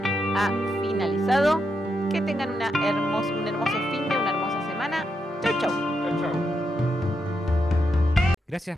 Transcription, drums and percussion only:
5.44 snare soft
5.67 snare soft
6.11 high tom soft
6.34 high tom medium
6.79 mid tom medium
7.02 mid tom medium
7.48 floor tom medium
7.71 floor tom medium
7.94 floor tom medium
8.16 kick loud
8.16 crash medium

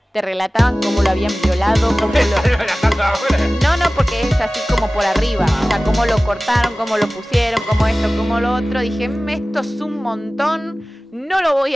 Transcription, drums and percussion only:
0.59 kick loud
0.59 closed hi-hat medium
0.59 tambourine soft
0.82 open hi-hat loud
0.82 tambourine medium
0.97 closed hi-hat medium
0.97 tambourine medium
1.06 cross-stick loud
1.06 tambourine soft
1.29 open hi-hat loud
1.29 tambourine medium
1.43 cross-stick medium
1.43 closed hi-hat medium
1.43 tambourine soft
1.43 high bongo medium
1.52 closed hi-hat medium
1.52 tambourine soft
1.75 kick loud
1.75 open hi-hat loud
1.75 tambourine medium
1.89 tambourine soft
1.89 high bongo medium
1.99 cross-stick loud
1.99 tambourine soft
2.13 closed hi-hat medium
2.22 open hi-hat loud
2.22 tambourine medium
2.36 cross-stick medium
2.36 closed hi-hat soft
2.36 tambourine soft
2.45 kick loud
2.45 closed hi-hat medium
2.45 tambourine soft
2.68 open hi-hat loud
2.68 tambourine loud
2.83 kick medium
2.83 closed hi-hat medium
2.83 tambourine medium
2.91 cross-stick loud
2.91 tambourine soft
3.15 open hi-hat medium
3.15 tambourine medium
3.29 cross-stick medium
3.29 closed hi-hat medium
3.29 tambourine medium
3.29 high bongo medium
3.38 closed hi-hat medium
3.38 tambourine soft
3.61 kick loud
3.61 open hi-hat loud
3.61 tambourine medium
3.77 tambourine medium
3.85 cross-stick loud
3.85 tambourine soft
3.99 kick loud
3.99 closed hi-hat medium
4.07 cross-stick medium
4.07 open hi-hat medium
4.07 tambourine loud
4.23 closed hi-hat soft
4.23 tambourine medium
4.23 high bongo medium
4.31 kick loud
4.31 closed hi-hat medium
4.31 tambourine soft
4.54 open hi-hat loud
4.54 tambourine medium
4.69 closed hi-hat medium
4.69 tambourine medium
4.78 cross-stick loud
4.78 tambourine soft
5.01 open hi-hat medium
5.01 tambourine medium
5.15 cross-stick medium
5.15 closed hi-hat medium
5.15 tambourine medium
5.15 high bongo medium
5.24 closed hi-hat medium
5.24 tambourine soft
5.47 kick loud
5.47 open hi-hat loud
5.47 tambourine medium
5.62 tambourine medium
5.62 high bongo medium
5.71 cross-stick loud
5.71 tambourine soft
5.85 closed hi-hat soft
5.94 open hi-hat medium
5.94 tambourine loud
6.09 cross-stick medium
6.09 closed hi-hat soft
6.09 tambourine medium
6.17 kick loud
6.17 closed hi-hat medium
6.41 open hi-hat loud
6.55 kick medium
6.55 closed hi-hat medium
6.64 cross-stick loud
6.87 open hi-hat medium
7.02 cross-stick medium
7.02 closed hi-hat medium
7.02 high bongo medium
7.10 closed hi-hat medium
7.33 kick loud
7.33 open hi-hat loud
7.57 cross-stick loud
7.71 kick loud
7.71 closed hi-hat medium
7.80 kick loud
7.80 crash medium

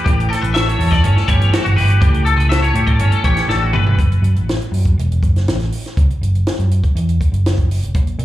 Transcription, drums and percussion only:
0.06 kick loud
0.06 closed hi-hat loud
0.20 closed hi-hat soft
0.33 snare soft
0.33 closed hi-hat medium
0.44 closed hi-hat soft
0.56 snare loud
0.56 closed hi-hat medium
0.69 closed hi-hat soft
0.80 open hi-hat medium
0.92 kick medium
0.92 snare soft
0.92 closed hi-hat soft
1.04 closed hi-hat medium
1.17 snare soft
1.28 kick medium
1.28 closed hi-hat medium
1.41 closed hi-hat soft
1.53 snare loud
1.53 closed hi-hat medium
1.66 closed hi-hat soft
1.78 open hi-hat medium
1.90 closed hi-hat soft
2.02 kick loud
2.02 closed hi-hat medium
2.14 closed hi-hat soft
2.26 closed hi-hat medium
2.40 closed hi-hat soft
2.51 snare loud
2.51 closed hi-hat loud
2.64 closed hi-hat soft
2.75 closed hi-hat medium
2.87 kick medium
2.87 closed hi-hat soft
2.99 closed hi-hat medium
3.12 closed hi-hat soft
3.24 kick medium
3.24 closed hi-hat medium
3.37 snare soft
3.37 closed hi-hat soft
3.50 snare medium
3.73 mid tom medium
3.87 floor tom medium
3.99 kick loud
3.99 closed hi-hat medium
4.12 closed hi-hat soft
4.24 closed hi-hat medium
4.36 closed hi-hat soft
4.49 snare loud
4.49 closed hi-hat medium
4.61 closed hi-hat soft
4.74 open hi-hat medium
4.85 kick medium
4.85 closed hi-hat soft
4.99 closed hi-hat medium
5.12 closed hi-hat soft
5.23 kick medium
5.23 closed hi-hat medium
5.36 snare soft
5.36 closed hi-hat soft
5.48 snare medium
5.48 closed hi-hat medium
5.60 snare soft
5.60 closed hi-hat soft
5.72 open hi-hat medium
5.86 snare soft
5.86 closed hi-hat soft
5.97 kick medium
5.97 closed hi-hat medium
6.10 closed hi-hat soft
6.23 closed hi-hat soft
6.35 closed hi-hat soft
6.47 snare medium
6.47 closed hi-hat medium
6.59 closed hi-hat soft
6.71 closed hi-hat medium
6.84 kick medium
6.84 closed hi-hat soft
6.96 closed hi-hat medium
7.09 closed hi-hat soft
7.21 kick medium
7.21 closed hi-hat medium
7.34 closed hi-hat soft
7.46 snare loud
7.46 closed hi-hat medium
7.58 kick medium
7.58 closed hi-hat soft
7.71 open hi-hat medium
7.83 closed hi-hat soft
7.94 kick loud
7.94 closed hi-hat medium
8.07 closed hi-hat soft
8.19 closed hi-hat medium

